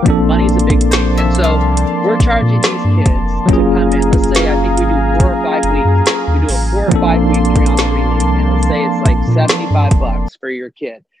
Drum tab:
HH |x---xxxxx---x---x---x---x---x---|x---xxxxx---x---x---x---x---o---|x---xxxxx---x---x---x---x---x---|
SD |--------o---------------o-------|--------o---------------o-------|--------o---------------o-------|
BD |o-----o-------------o-------o---|o-----o---------o---------------|o-----o-------------o-------o---|